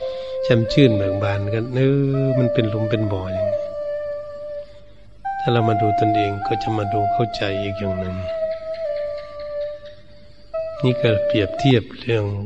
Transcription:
Already playing: C5
0.68 D5
2.13 E5
2.27 E5
2.34 D5
2.95 E5
3.36 D#5
3.51 D5
5.25 G5
5.60 F5
6.15 F5
6.41 G5
6.66 F5
7.32 E5
8.85 D5
10.54 E5
10.76 D5
11.38 E5
11.57 F5

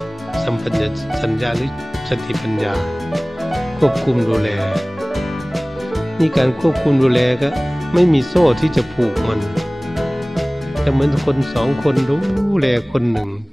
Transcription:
Already playing: A1 E3 A3 C#4 E4 A4 C#5
0.18 A3 C#4 E4, closed hi-hat
0.28 F#5
0.33 B1 A2 E3 A3 C#4 E4 C#5 E5, kick, closed hi-hat
0.57 A3 C#4 E4, closed hi-hat
0.71 C#2 E3 A3 C#4 E4 E5, snare, closed hi-hat
0.75 C#5
0.98 A3 C#4 E4, closed hi-hat
1.10 D3 A3 D4 F#4 D5 F#5
1.14 D2, kick, closed hi-hat
1.37 A3 D4 F#4, closed hi-hat
1.53 D3 A3 D4 F#4, snare, closed hi-hat
1.78 A3 D4 F#4, closed hi-hat
1.94 A1 D3 A3 D4 F#4, kick, closed hi-hat
2.18 A3 D4 F#4, closed hi-hat
2.33 D3 A3 D4 F#4, snare, closed hi-hat
2.57 A3 D4 F#4 G4 B4, closed hi-hat
2.72 E2 B2 E3 G#3 B3 G#4 B4, kick, closed hi-hat
2.99 E3 G#3 B3 G#4, closed hi-hat
3.12 E3 G#3 B3 G#4 D5, snare, closed hi-hat
3.17 B4
3.37 E3 G#3 B3 G#4 E5, closed hi-hat
3.42 C#5
3.51 E2 B2 E3 G#3 B3 G#4 F#5, kick
3.55 B1 B4, closed hi-hat
3.79 E3 G#3 B3 G#4 E5, closed hi-hat
3.88 C#5
3.93 E3 G#3 B3 G#4, snare, closed hi-hat
4.11 C#5
4.17 E3 G#3 B3 G#4 B4
4.21 G#4, closed hi-hat
4.31 G2 D3 G3 B3 D4 G4 D5
4.35 G2 B4, kick, closed hi-hat
4.57 G3 B3 D4 G4 E5, closed hi-hat
4.62 C#5
4.72 G3 B3 D4 D5
4.76 G4 B4, snare, closed hi-hat
4.97 G3 B3 D4 G4 C#5, closed hi-hat
5.02 A4
5.10 G2 D3 G3 D5
5.15 D2 B3 D4 G4 B4, kick, closed hi-hat
5.39 G3 B3 D4 G4, closed hi-hat
5.51 G3 B3 E5, snare, closed hi-hat
5.55 D4 G4 B4
5.76 B3 D4 G4 B4, closed hi-hat
5.80 G3 G4
5.91 A2 E3 A4, closed hi-hat
5.95 A2 A3 C#4 E4 A4, kick
6.20 A3 C#4 A4, closed hi-hat
6.33 G2 E3 A3 C#4 A4 C#5, snare, closed hi-hat
6.38 A4
6.59 A3 C#4 A4, closed hi-hat
6.70 D#5 E5
6.75 F#2 A2 E3 A3 C#4 A4 C#5, kick, closed hi-hat
7.00 A3 C#4 A4, closed hi-hat
7.11 E3 E5
7.15 E2 A3 C#4 A4 C#5, snare, closed hi-hat
7.39 A3 C#4 A4, closed hi-hat
7.52 D3 A3 D4 F#5
7.56 D2 F#4 D5, kick, closed hi-hat
7.80 A3 D4 F#4, closed hi-hat
7.95 D3 A3 D4 F#4, snare, closed hi-hat
8.20 A3 D4 F#4, closed hi-hat
8.36 A1 D3 A3 D4 F#4, kick, closed hi-hat
8.61 A3 D4 F#4, closed hi-hat
8.75 D3 A3 D4 F#4, snare, closed hi-hat
9.00 A3 D4 F#4 G4 B4, closed hi-hat
9.15 E2 B2 E3 G#3 B3 E4 G#4 A4, kick, closed hi-hat
9.40 E3 G#3 B3 G#4, closed hi-hat
9.55 A1 E3 G#3 B3 G#4 B4, snare, closed hi-hat
9.60 G#4
9.82 E3 G#3 B3 G#4, closed hi-hat
9.95 B1 E2 B2 E3 G#3 B3 G#4 B4 E5, kick, closed hi-hat
10.22 E3 G#3 B3 G#4, closed hi-hat
10.35 C#2 E3 G#3 B3 G#4 B4 E5, snare, closed hi-hat
10.61 E3 G#3 B3 G#4, closed hi-hat
10.75 D2 D3 A3 D4 F#4 A4 D5, kick, closed hi-hat
11.01 A3 D4 F#4, closed hi-hat
11.16 D3 A3 D4 F#4, snare, closed hi-hat
11.41 A3 D4 F#4, closed hi-hat
11.56 A1 D3 A3 D4 F#4, kick, closed hi-hat
11.81 A3 D4 F#4, closed hi-hat
11.95 D3 A3 D4 F#4 A4, snare, closed hi-hat
12.21 A3 D4 F#4 B4, snare
12.30 floor tom
12.36 D2 A4, kick, closed hi-hat
12.62 D5, closed hi-hat
12.77 cross-stick, closed hi-hat
13.15 A1 F#5, kick, closed hi-hat

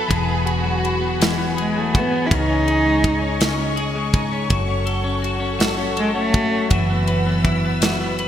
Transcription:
Already playing: F#3 B3 E4 B4 B5
0.08 E1 E3 G#4 F#5 G#5, kick, ride
0.29 B3
0.46 F#4 G#4, ride
0.64 F#3
0.84 F#4, ride
1.01 B3
1.20 E3, snare, ride
1.38 B3
1.57 G#3 G#4, ride
1.74 F#3
1.78 A3
1.94 F#4, kick, ride
1.98 B3
2.11 B3
2.26 E4
2.30 C#2 C#3 D#4 D#5 C#6, kick, ride
2.49 C#4
2.67 G#4, ride
2.86 G#3
3.04 D#4, kick, ride
3.21 C#4
3.41 C#3, snare, ride
3.59 C#4
3.76 G#4, ride
3.95 G#3
4.13 D#4, kick, ride
4.32 C#4
4.49 F#1 F#3 A4 C#5 F#5, kick, ride
4.69 C#4
4.86 A4, ride
5.04 C#4
5.22 F#4, ride
5.40 C#4
5.59 F#3, snare, ride
5.78 C#4
5.97 G#3 A4, ride
6.15 A3 C#4
6.34 F#4, kick, ride
6.51 C#4
6.70 F#1 E3 F#3 B4 E5 E6, kick, ride
6.90 B3
7.07 B4, ride
7.26 B3
7.45 E4, kick, ride
7.64 B3
7.82 F#3, snare, ride
8.00 B3
8.19 B4, ride

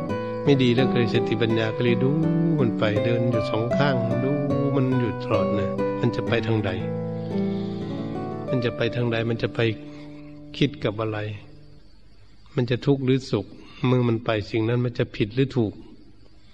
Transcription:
Already playing: D3
0.09 A2 B4
0.45 E3
0.78 G3 F#4
1.14 C#4 G4
1.50 D3 B4
1.87 F#3
2.23 D4 A4
2.59 F#3
2.96 C3 C5
3.33 C4 D5
3.71 F#3 E5
4.11 D4 D5
4.50 B2 C#5
4.92 B3 B4
5.34 G3 C#5
5.78 D4 B4
6.27 A2 A#4
6.80 E3
7.30 G3 A4
7.81 D3
7.90 C#4
7.98 A3
8.15 F#4
8.31 A4
8.48 D5

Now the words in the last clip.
ไม่ดีแล้วก็เลยสติปัญญาก็เลยดูมันไปเดินอยู่สองข้าง ดูมันอยู่ตลอดเนี่ยมันจะไปทางใดมันจะไปทางใด มันจะไปคิดกับอะไรมันจะทุกข์หรือสุขมื่อมันไปสิ่งนั้นมันจะผิดหรือถูก